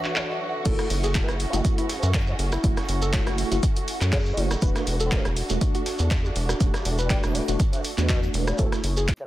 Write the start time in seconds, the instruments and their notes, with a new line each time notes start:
Already playing: analog synth pad E3 F#4 A4 B4 C#5, string section D4 F#4 E5
0.04 clap
0.16 clap
0.65 analog synth bass F#1, tine electric piano A3 E4 F#4, string section C#4, analog synth pad E4 G#4 A4, synth pluck A4, kick, closed hi-hat, crash, shaker, shekere
0.79 cross-stick, snare, closed hi-hat, shekere
0.90 analog synth bass F#1, open hi-hat, shaker
1.04 synth pluck G#4, closed hi-hat, shekere
1.15 tine electric piano A3 E4 F#4, kick, snare, clap, closed hi-hat, shekere, shaker
1.28 analog synth bass F#1, cross-stick, closed hi-hat, shekere
1.40 open hi-hat, shaker
1.53 analog synth bass F#1, tine electric piano A3 E4 F#4, closed hi-hat, shekere
1.64 tine electric piano A3 E4 F#4, kick, closed hi-hat, shaker, shekere
1.78 synth pluck E4, closed hi-hat, shekere
1.89 snare, open hi-hat, shaker
2.03 analog synth bass F#2, closed hi-hat, shekere
2.14 kick, snare, clap, closed hi-hat, shekere, shaker
2.27 shekere
2.39 analog synth bass F#1, open hi-hat, shaker
2.52 synth pluck E4, cross-stick, snare, closed hi-hat, shekere
2.64 analog synth bass F#1, tine electric piano A3 E4 F#4, analog synth pad F#4, kick, closed hi-hat, shaker, shekere
2.77 cross-stick, snare, closed hi-hat, shekere
2.89 analog synth bass F#1, open hi-hat, shaker
3.02 synth pluck A4, closed hi-hat, shekere
3.13 tine electric piano A3 E4 F#4, kick, snare, clap, closed hi-hat, shaker, shekere
3.26 analog synth bass F#1, cross-stick, snare, closed hi-hat, shekere
3.38 open hi-hat, shaker
3.51 analog synth bass F#1, tine electric piano A3 E4 F#4, closed hi-hat, shekere
3.63 kick, closed hi-hat, shaker, shekere
3.76 closed hi-hat, shekere
3.88 open hi-hat, shaker
4.01 analog synth bass F#2, clap, closed hi-hat, shekere
4.13 synth pluck G#4, kick, snare, clap, closed hi-hat, shaker, shekere
4.26 shekere
4.37 analog synth bass F#1, tine electric piano A3 E4 F#4, open hi-hat, shaker
4.51 cross-stick, snare, closed hi-hat, shekere
4.62 analog synth bass E1, tine electric piano A3 D4 F#4, analog synth pad D4, string section D4, synth pluck B4, kick, closed hi-hat, shekere, shaker
4.76 cross-stick, snare, closed hi-hat, shekere
4.87 analog synth bass E1, open hi-hat, shaker
5.00 synth pluck A4, closed hi-hat, shekere
5.11 tine electric piano A3 D4 F#4, kick, snare, clap, closed hi-hat, shaker, shekere
5.25 analog synth bass E1, cross-stick, closed hi-hat, shekere
5.37 open hi-hat, shaker
5.49 analog synth bass E1, tine electric piano A3 D4 F#4, closed hi-hat, shekere
5.61 tine electric piano A3 D4 F#4, kick, closed hi-hat, shekere, shaker
5.75 synth pluck F#4, closed hi-hat, shekere
5.86 snare, open hi-hat, shaker
5.99 analog synth bass E2, closed hi-hat, shekere
6.11 kick, snare, clap, closed hi-hat, shaker, shekere
6.25 shekere
6.36 analog synth bass E1, open hi-hat, shaker
6.49 synth pluck F#4, cross-stick, snare, closed hi-hat, shekere
6.60 analog synth bass E1, tine electric piano A3 D4 F#4, kick, closed hi-hat, shaker, shekere
6.74 cross-stick, snare, closed hi-hat, shekere
6.85 analog synth bass E1, open hi-hat, shaker
6.98 synth pluck B4, closed hi-hat, shekere
7.10 tine electric piano A3 D4 F#4, kick, snare, clap, closed hi-hat, shekere, shaker
7.23 analog synth bass E1, cross-stick, snare, closed hi-hat, shekere
7.35 open hi-hat, shaker
7.48 analog synth bass E1, tine electric piano A3 D4 F#4, closed hi-hat, shekere
7.60 kick, closed hi-hat, shekere, shaker
7.73 closed hi-hat, shekere
7.84 open hi-hat, shaker
7.97 analog synth bass E2, tine electric piano A3 D4 F#4, clap, closed hi-hat, shekere
8.09 synth pluck F#4, kick, snare, clap, closed hi-hat, shaker, shekere
8.23 shekere
8.34 analog synth bass E1, open hi-hat, shaker
8.47 cross-stick, snare, closed hi-hat, shekere
8.58 analog synth bass F#1, tine electric piano A3 E4 F#4, string section C#4, analog synth pad E4 G#4 A4, synth pluck A4, kick, closed hi-hat, shekere, shaker
8.72 cross-stick, snare, closed hi-hat, shekere
8.84 analog synth bass F#1, open hi-hat, shaker
8.88 string section F#4
8.97 synth pluck G#4, closed hi-hat, shekere
9.08 tine electric piano A3 E4 F#4, kick, snare, clap, closed hi-hat, shaker, shekere